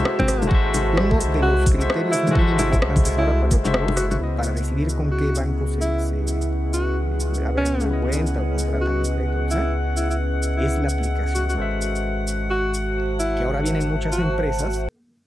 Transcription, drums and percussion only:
0.05 cross-stick loud
0.19 kick medium
0.19 low bongo soft
0.28 cross-stick medium
0.28 open hi-hat medium
0.28 shaker medium
0.42 low bongo soft
0.42 shaker soft
0.51 kick loud
0.74 open hi-hat medium
0.74 low bongo soft
0.74 shaker medium
0.97 cross-stick loud
1.11 kick loud
1.21 open hi-hat medium
1.21 shaker medium
1.66 kick loud
1.66 open hi-hat medium
1.66 shaker medium
1.81 shaker soft
1.90 cross-stick loud
2.13 open hi-hat medium
2.13 shaker medium
2.27 low bongo soft
2.27 shaker soft
2.35 kick loud
2.59 open hi-hat medium
2.59 low bongo soft
2.59 shaker medium
2.73 kick medium
2.73 shaker soft
2.82 cross-stick loud
2.96 kick loud
2.96 open hi-hat soft
3.05 open hi-hat medium
3.05 shaker medium
3.51 kick loud
3.51 open hi-hat medium
3.51 shaker medium
3.65 low bongo soft
3.65 shaker soft
3.74 cross-stick loud
3.88 low bongo medium
3.97 cross-stick medium
3.97 open hi-hat medium
3.97 shaker medium
4.11 low bongo soft
4.11 shaker soft
4.43 shaker soft
4.57 shaker soft
4.89 shaker soft
5.35 shaker medium
5.82 shaker soft
6.28 shaker soft
6.42 shaker soft
6.74 shaker soft
7.20 shaker medium
7.34 shaker soft
7.66 shaker medium
7.80 shaker soft
8.12 shaker medium
8.27 shaker soft
8.59 shaker soft
9.04 shaker medium
9.51 shaker medium
9.97 shaker soft
10.11 shaker soft
10.43 shaker soft
10.89 shaker medium
11.03 shaker soft
11.35 shaker soft
11.50 shaker soft
11.82 shaker soft
11.96 shaker soft
12.27 shaker soft
12.74 shaker soft
13.20 shaker soft
13.66 shaker soft
13.81 shaker soft
14.12 shaker soft
14.59 shaker soft
14.73 shaker soft

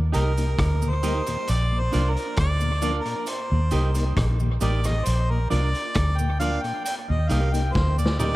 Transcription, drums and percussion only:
0.13 closed hi-hat medium
0.13 cabasa soft
0.37 closed hi-hat medium
0.37 cabasa medium
0.59 kick loud
0.59 cross-stick loud
0.59 closed hi-hat medium
0.82 cabasa medium
1.03 closed hi-hat medium
1.03 cabasa medium
1.26 closed hi-hat medium
1.26 cabasa medium
1.47 closed hi-hat loud
1.47 cabasa medium
1.93 closed hi-hat medium
1.93 cabasa soft
2.16 closed hi-hat medium
2.36 kick loud
2.36 cross-stick loud
2.36 closed hi-hat medium
2.60 cabasa medium
2.82 closed hi-hat medium
2.82 cabasa medium
3.05 closed hi-hat soft
3.26 closed hi-hat medium
3.26 cabasa medium
3.71 closed hi-hat medium
3.71 cabasa soft
3.95 closed hi-hat medium
3.95 cabasa medium
4.17 kick loud
4.17 cross-stick loud
4.17 closed hi-hat medium
4.40 cabasa soft
4.61 closed hi-hat medium
4.61 cabasa medium
4.84 cross-stick medium
4.84 closed hi-hat medium
4.84 cabasa medium
5.05 closed hi-hat medium
5.05 cabasa medium
5.51 closed hi-hat medium
5.51 cabasa medium
5.74 closed hi-hat medium
5.94 kick loud
5.94 cross-stick loud
5.94 closed hi-hat loud
6.19 cabasa medium
6.40 closed hi-hat medium
6.40 cabasa medium
6.64 closed hi-hat soft
6.85 closed hi-hat loud
6.85 cabasa medium
7.29 closed hi-hat medium
7.29 cabasa soft
7.54 closed hi-hat medium
7.54 cabasa medium
7.75 kick loud
7.75 snare medium
7.99 cabasa medium
8.06 snare medium
8.19 mid tom medium
8.19 cabasa medium

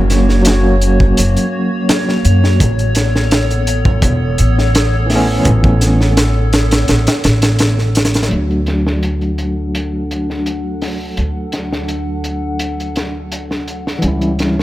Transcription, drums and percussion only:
0.10 snare soft
0.10 closed hi-hat medium
0.29 snare soft
0.45 snare loud
0.45 closed hi-hat loud
0.82 closed hi-hat medium
1.00 kick medium
1.17 closed hi-hat medium
1.37 closed hi-hat soft
1.89 snare loud
1.89 closed hi-hat medium
2.09 snare soft
2.25 closed hi-hat medium
2.44 snare soft
2.60 kick loud
2.60 closed hi-hat medium
2.79 closed hi-hat soft
2.95 snare medium
2.95 closed hi-hat medium
3.16 snare soft
3.31 snare loud
3.31 closed hi-hat medium
3.51 closed hi-hat soft
3.67 closed hi-hat medium
3.85 kick loud
4.02 kick loud
4.02 closed hi-hat medium
4.38 closed hi-hat medium
4.58 snare soft
4.75 snare loud
4.75 closed hi-hat medium
5.10 snare soft
5.10 open hi-hat medium
5.45 kick loud
5.45 closed hi-hat loud
5.64 kick loud
5.81 snare soft
5.81 closed hi-hat medium
6.01 snare soft
6.17 snare loud
6.17 closed hi-hat medium
6.53 snare loud
6.53 closed hi-hat medium
6.71 snare loud
6.71 closed hi-hat medium
6.88 snare loud
6.88 closed hi-hat medium
7.07 snare loud
7.07 closed hi-hat medium
7.24 snare loud
7.24 closed hi-hat medium
7.42 snare loud
7.42 closed hi-hat medium
7.59 snare loud
7.59 closed hi-hat medium
7.78 snare soft
7.95 snare medium
7.95 closed hi-hat medium
8.05 snare medium
8.05 closed hi-hat medium
8.14 snare medium
8.14 closed hi-hat medium
8.23 snare medium
8.23 closed hi-hat medium
8.31 closed hi-hat medium
8.50 closed hi-hat soft
8.66 snare soft
8.66 closed hi-hat medium
8.87 snare soft
9.03 closed hi-hat medium
9.21 closed hi-hat soft
9.38 closed hi-hat medium
9.75 closed hi-hat medium
10.11 closed hi-hat medium
10.30 snare soft
10.46 closed hi-hat medium
10.81 snare soft
10.81 open hi-hat medium
11.17 closed hi-hat medium
11.52 snare soft
11.52 closed hi-hat medium
11.72 snare soft
11.88 closed hi-hat medium
12.24 closed hi-hat medium
12.59 closed hi-hat medium
12.80 closed hi-hat soft
12.96 snare soft
12.96 closed hi-hat medium
13.32 closed hi-hat medium
13.51 snare soft
13.68 closed hi-hat medium
13.87 snare soft
14.02 closed hi-hat medium
14.21 closed hi-hat soft
14.39 snare soft
14.39 closed hi-hat medium
14.59 snare soft

